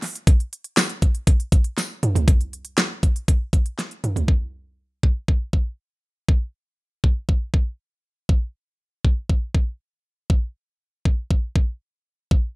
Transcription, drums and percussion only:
0.02 snare soft
0.02 open hi-hat medium
0.15 closed hi-hat medium
0.27 kick loud
0.27 closed hi-hat medium
0.40 closed hi-hat soft
0.53 closed hi-hat medium
0.64 closed hi-hat medium
0.77 snare loud
0.77 closed hi-hat medium
0.77 tambourine medium
0.89 closed hi-hat soft
1.02 kick medium
1.02 closed hi-hat medium
1.15 closed hi-hat soft
1.27 kick medium
1.27 closed hi-hat loud
1.40 closed hi-hat soft
1.52 kick medium
1.52 closed hi-hat medium
1.64 closed hi-hat soft
1.78 snare medium
1.78 closed hi-hat medium
1.78 tambourine medium
2.03 closed hi-hat medium
2.03 mid tom medium
2.15 closed hi-hat medium
2.15 floor tom medium
2.28 kick loud
2.28 closed hi-hat medium
2.41 closed hi-hat soft
2.53 closed hi-hat medium
2.65 closed hi-hat medium
2.78 snare medium
2.78 closed hi-hat medium
3.03 kick medium
3.03 closed hi-hat medium
3.16 closed hi-hat soft
3.28 kick medium
3.28 closed hi-hat medium
3.53 kick medium
3.53 closed hi-hat medium
3.66 closed hi-hat soft
3.79 snare soft
3.79 closed hi-hat medium
3.91 closed hi-hat soft
4.04 closed hi-hat medium
4.04 mid tom medium
4.16 closed hi-hat medium
4.16 floor tom medium
4.28 kick medium
5.03 kick medium
5.28 kick medium
5.53 kick medium
6.29 kick medium
7.04 kick medium
7.29 kick medium
7.54 kick medium
8.29 kick medium
9.05 kick medium
9.29 kick medium
9.55 kick medium
10.30 kick medium
11.05 kick medium
11.31 kick medium
11.56 kick medium
12.31 kick medium

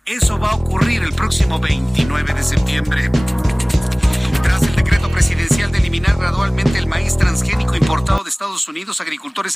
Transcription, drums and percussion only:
0.22 kick medium
0.22 closed hi-hat medium
0.52 closed hi-hat medium
0.81 snare medium
0.81 closed hi-hat medium
1.11 closed hi-hat medium
1.40 kick medium
1.40 closed hi-hat medium
1.69 kick medium
1.69 closed hi-hat medium
1.99 snare medium
1.99 closed hi-hat medium
2.27 closed hi-hat medium
2.57 kick medium
2.57 closed hi-hat medium
2.85 closed hi-hat medium
3.14 snare medium
3.14 closed hi-hat medium
3.44 kick medium
3.44 closed hi-hat medium
3.73 kick loud
3.73 closed hi-hat medium
4.03 kick medium
4.03 closed hi-hat medium
4.32 snare soft
4.47 kick soft
4.62 snare medium
4.78 floor tom medium
4.92 kick loud
4.92 crash medium
5.21 kick medium
5.21 open hi-hat soft
5.51 snare medium
5.51 open hi-hat medium
5.79 kick medium
5.79 open hi-hat medium
6.07 kick medium
6.07 open hi-hat medium
6.38 open hi-hat medium
6.66 snare loud
6.66 open hi-hat medium
6.95 open hi-hat soft
7.22 kick loud
7.22 open hi-hat medium
7.52 open hi-hat soft
7.82 snare loud
7.82 open hi-hat medium
8.10 kick medium
8.10 open hi-hat soft

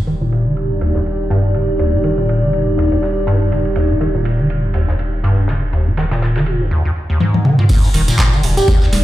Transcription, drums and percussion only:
0.07 ride medium
0.32 ride medium
0.57 ride medium
0.81 ride medium
0.95 snare soft
1.06 ride medium
1.31 ride medium
1.54 ride medium
1.79 ride medium
2.04 ride medium
2.18 ride soft
2.29 ride medium
2.53 ride medium
2.79 ride medium
2.92 ride soft
3.02 snare soft
3.02 ride medium
3.27 ride medium
3.52 ride medium
3.65 ride soft
3.76 ride medium
4.01 ride medium
4.25 ride medium
4.50 ride medium
4.74 ride medium
4.88 snare soft
4.99 ride medium
5.24 ride medium
5.48 snare loud
5.48 ride medium
5.73 ride medium
5.97 snare loud
5.97 ride medium
6.11 snare medium
6.11 ride medium
6.22 snare medium
6.22 ride medium
6.36 snare loud
6.36 ride medium
6.46 ride medium
7.20 high tom medium
7.34 high tom medium
7.45 mid tom medium
7.59 mid tom medium
7.69 kick loud
7.69 closed hi-hat medium
7.69 crash loud
7.69 ride medium
7.69 tambourine medium
7.83 tambourine soft
7.94 open hi-hat loud
7.94 ride medium
8.08 closed hi-hat medium
8.08 tambourine medium
8.18 kick loud
8.18 snare loud
8.18 clap loud
8.18 closed hi-hat medium
8.18 ride medium
8.18 tambourine medium
8.33 tambourine soft
8.43 open hi-hat loud
8.43 ride medium
8.57 closed hi-hat medium
8.57 tambourine medium
8.68 kick loud
8.68 closed hi-hat medium
8.68 ride loud
8.68 tambourine medium
8.82 snare medium
8.82 tambourine soft
8.93 snare soft
8.93 open hi-hat loud
8.93 ride medium

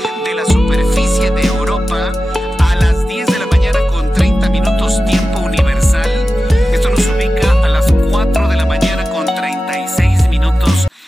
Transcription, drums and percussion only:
0.50 kick loud
0.50 closed hi-hat medium
0.74 closed hi-hat soft
0.96 closed hi-hat medium
1.21 closed hi-hat medium
1.42 snare loud
1.42 closed hi-hat medium
1.67 closed hi-hat medium
1.88 closed hi-hat medium
2.14 closed hi-hat medium
2.35 closed hi-hat medium
2.59 kick loud
2.59 closed hi-hat medium
2.81 kick medium
2.81 closed hi-hat medium
3.27 snare loud
3.27 closed hi-hat medium
3.52 kick loud
3.52 closed hi-hat medium
3.73 closed hi-hat medium
4.19 kick loud
4.19 closed hi-hat medium
4.44 closed hi-hat soft
4.65 closed hi-hat medium
4.91 closed hi-hat medium
5.12 snare loud
5.12 closed hi-hat medium
5.36 closed hi-hat medium
5.57 kick medium
5.57 closed hi-hat medium
5.83 kick medium
5.83 closed hi-hat medium
6.04 closed hi-hat medium
6.28 closed hi-hat medium
6.50 kick loud
6.50 closed hi-hat medium
6.96 snare loud
6.96 closed hi-hat medium
7.21 closed hi-hat medium
7.42 kick loud
7.42 open hi-hat medium
7.89 kick loud
7.89 closed hi-hat medium
8.13 closed hi-hat soft
8.35 closed hi-hat medium
8.60 closed hi-hat medium
8.81 snare loud
8.81 closed hi-hat medium
9.06 closed hi-hat medium
9.27 closed hi-hat medium
9.53 closed hi-hat medium
9.73 closed hi-hat medium
9.98 kick loud
9.98 closed hi-hat medium
10.19 kick medium
10.19 closed hi-hat medium
10.66 snare loud
10.66 closed hi-hat medium

